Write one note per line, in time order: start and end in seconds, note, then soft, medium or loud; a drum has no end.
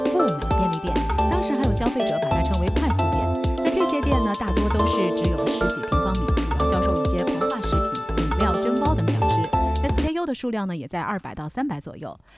0.00 0.16 C4 medium
0.00 2.32 G4 medium
0.00 0.16 A4 medium
0.00 0.16 D5 medium
0.00 2.32 G5 medium
0.05 snare loud
0.19 0.27 C4 medium
0.19 0.27 A4 medium
0.19 0.27 D5 loud
0.19 0.42 E6 loud
0.28 open hi-hat loud
0.42 0.49 A1 medium
0.42 cross-stick medium
0.42 closed hi-hat medium
0.51 0.64 A3 medium
0.51 0.64 G4 medium
0.51 0.64 D5 medium
0.51 0.74 A5 loud
0.51 kick loud
0.73 open hi-hat loud
0.87 1.11 A1 loud
0.87 cross-stick medium
0.87 closed hi-hat medium
0.96 snare loud
1.09 1.17 D2 loud
1.09 cross-stick medium
1.09 high woodblock medium
1.18 1.30 D2 loud
1.18 1.30 A3 medium
1.18 1.30 G4 medium
1.18 1.30 D5 medium
1.18 1.42 A5 medium
1.18 open hi-hat loud
1.32 1.74 A3 medium
1.32 1.74 G4 medium
1.32 1.74 D5 loud
1.32 kick medium
1.32 closed hi-hat medium
1.55 closed hi-hat soft
1.63 1.79 A2 loud
1.63 kick loud
1.63 open hi-hat loud
1.77 1.86 E1 loud
1.77 closed hi-hat medium
1.86 snare loud
2.00 2.08 A3 medium
2.00 2.08 G4 medium
2.00 2.09 D5 medium
2.00 2.23 E5 loud
2.09 open hi-hat loud
2.22 cross-stick medium
2.22 closed hi-hat medium
2.31 2.63 D2 loud
2.31 2.45 C4 medium
2.31 2.45 F4 medium
2.31 10.08 A4 medium
2.31 2.45 E5 medium
2.31 10.08 A5 medium
2.31 2.54 A5 loud
2.31 kick loud
2.31 cabasa soft
2.54 open hi-hat loud
2.54 cabasa medium
2.67 2.92 D2 loud
2.67 kick loud
2.67 cross-stick medium
2.67 closed hi-hat medium
2.67 cabasa soft
2.76 snare loud
2.76 cabasa medium
2.90 3.00 G2 loud
2.90 cross-stick medium
2.90 cabasa soft
2.90 high woodblock medium
2.98 3.10 F2 medium
2.98 3.10 C4 medium
2.98 3.10 F4 medium
2.98 3.10 E5 medium
2.98 3.22 A5 loud
2.98 open hi-hat loud
2.98 cabasa medium
3.12 3.54 C4 medium
3.12 3.54 F4 medium
3.12 3.54 E5 loud
3.12 kick medium
3.12 closed hi-hat medium
3.12 cabasa soft
3.21 3.33 F2 medium
3.21 cabasa medium
3.35 closed hi-hat soft
3.43 kick loud
3.43 open hi-hat loud
3.43 cabasa loud
3.57 3.77 C4 medium
3.57 3.77 F4 medium
3.57 3.77 E5 medium
3.57 closed hi-hat medium
3.57 cabasa soft
3.65 snare loud
3.65 cabasa medium
3.80 3.89 C4 medium
3.80 3.89 F4 medium
3.80 3.89 E5 loud
3.80 4.03 C6 loud
3.80 cabasa soft
3.89 open hi-hat loud
3.89 cabasa loud
4.02 4.10 D2 medium
4.02 cross-stick medium
4.02 closed hi-hat medium
4.02 cabasa soft
4.12 4.25 A#3 medium
4.12 4.25 E4 medium
4.12 4.25 A4 medium
4.12 4.25 D5 medium
4.12 4.35 C6 loud
4.12 kick loud
4.12 cabasa medium
4.34 open hi-hat loud
4.34 cabasa medium
4.48 4.72 C2 loud
4.48 cross-stick medium
4.48 closed hi-hat medium
4.48 cabasa soft
4.56 snare loud
4.56 cabasa medium
4.70 4.78 E2 loud
4.70 cross-stick medium
4.70 cabasa soft
4.70 high woodblock medium
4.79 4.91 E2 medium
4.79 4.91 A#3 medium
4.79 4.91 E4 medium
4.79 4.91 A4 medium
4.79 4.91 D5 medium
4.79 5.03 C6 medium
4.79 open hi-hat loud
4.79 cabasa loud
4.93 5.35 A#3 medium
4.93 5.35 E4 medium
4.93 5.35 A4 medium
4.93 5.35 D5 loud
4.93 closed hi-hat medium
4.93 cabasa soft
5.01 cabasa medium
5.16 closed hi-hat soft
5.24 kick loud
5.24 open hi-hat loud
5.24 cabasa medium
5.38 5.57 A#3 medium
5.38 5.57 E4 medium
5.38 5.57 A4 medium
5.38 5.57 D5 medium
5.38 closed hi-hat medium
5.38 cabasa soft
5.47 snare loud
5.47 cabasa medium
5.61 5.68 G1 medium
5.61 5.68 A#3 medium
5.61 5.68 E4 medium
5.61 5.68 A4 medium
5.61 5.68 D5 loud
5.61 5.84 F6 medium
5.61 cabasa soft
5.69 open hi-hat loud
5.69 cabasa loud
5.83 cross-stick medium
5.83 closed hi-hat medium
5.83 cabasa soft
5.91 6.24 A#1 loud
5.91 6.06 C4 medium
5.91 6.06 A4 medium
5.91 6.06 D5 medium
5.91 6.15 D6 loud
5.91 kick loud
5.91 cabasa medium
6.15 open hi-hat loud
6.15 cabasa loud
6.28 6.52 A#1 loud
6.28 kick loud
6.28 cross-stick medium
6.28 closed hi-hat medium
6.28 cabasa soft
6.37 snare loud
6.37 cabasa medium
6.51 6.58 D2 loud
6.51 cross-stick medium
6.51 cabasa soft
6.51 high woodblock medium
6.60 6.71 D2 medium
6.60 6.71 C4 medium
6.60 6.71 A4 medium
6.60 6.71 D5 medium
6.60 6.83 D6 loud
6.60 open hi-hat loud
6.60 cabasa loud
6.73 7.15 C4 medium
6.73 7.15 A4 medium
6.73 7.15 D5 loud
6.73 kick medium
6.73 closed hi-hat medium
6.73 cabasa soft
6.82 6.94 D2 medium
6.82 cabasa medium
6.96 closed hi-hat soft
7.05 kick loud
7.05 open hi-hat loud
7.05 cabasa loud
7.19 7.38 C4 medium
7.19 7.38 A4 medium
7.19 7.38 D5 medium
7.19 closed hi-hat medium
7.19 cabasa soft
7.27 snare loud
7.27 cabasa medium
7.41 7.49 C4 medium
7.41 7.49 A4 medium
7.41 7.49 D5 loud
7.41 7.64 E6 loud
7.41 cabasa soft
7.50 open hi-hat loud
7.50 cabasa loud
7.64 7.71 A1 medium
7.64 cross-stick medium
7.64 closed hi-hat medium
7.64 cabasa soft
7.72 7.86 A3 medium
7.72 7.86 G4 medium
7.72 7.86 D5 medium
7.72 7.96 E6 loud
7.72 kick loud
7.72 cabasa medium
7.87 cabasa soft
7.95 open hi-hat loud
7.95 cabasa loud
8.09 8.33 A1 loud
8.09 cross-stick medium
8.09 closed hi-hat medium
8.09 cabasa soft
8.18 snare loud
8.18 cabasa medium
8.31 8.39 D2 loud
8.31 cross-stick medium
8.31 cabasa soft
8.31 high woodblock medium
8.40 8.52 D2 medium
8.40 8.52 A3 medium
8.40 8.52 G4 medium
8.40 8.52 D5 medium
8.40 8.64 E6 medium
8.40 open hi-hat loud
8.40 cabasa loud
8.54 8.96 A3 medium
8.54 8.96 G4 medium
8.54 8.96 D5 loud
8.54 closed hi-hat medium
8.54 cabasa soft
8.62 cabasa medium
8.77 closed hi-hat soft
8.77 cabasa soft
8.85 9.23 A2 medium
8.85 kick loud
8.85 open hi-hat loud
8.85 cabasa loud
8.99 closed hi-hat medium
8.99 cabasa soft
9.08 snare loud
9.08 cabasa medium
9.21 9.29 D2 loud
9.21 9.30 A3 medium
9.21 9.30 G4 medium
9.21 9.30 D5 medium
9.21 9.45 A5 medium
9.21 cabasa soft
9.30 9.42 A2 medium
9.30 open hi-hat loud
9.30 cabasa medium
9.44 cross-stick medium
9.44 closed hi-hat medium
9.44 cabasa soft
9.53 9.85 D2 loud
9.53 9.67 C4 medium
9.53 9.67 F4 medium
9.53 9.67 E5 medium
9.53 9.76 A5 loud
9.53 kick loud
9.53 cabasa medium
9.76 open hi-hat loud
9.76 cabasa medium
9.89 10.08 D2 loud
9.89 kick loud
9.89 cross-stick medium
9.89 closed hi-hat medium
9.89 cabasa soft
9.98 snare loud
9.98 cabasa medium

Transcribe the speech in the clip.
物美便利店，当时还有消费者把它称为快速店。那这些店呢，大多都是只有十几平方米，主要销售一些膨化食品、饮料、蒸包等小吃。SKU 的数量呢，也在二百到三百左右。